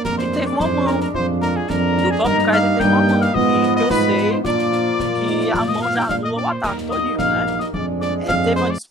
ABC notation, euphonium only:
X:1
M:2/4
L:1/16
Q:1/4=109
K:Bbmix
V:1 name="Euphonium"
B,4 D4 | F4 D4 | E4 B,4 | _C4 E4 |
D4 B,2 E2 | F3 E D2 D2 | E8 | D8 |]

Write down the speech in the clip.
E teve uma mão. Do próprio Kaiser teve uma mão, que, que eu sei que a mão já anula o ataque todinho, né? É, teve, uma,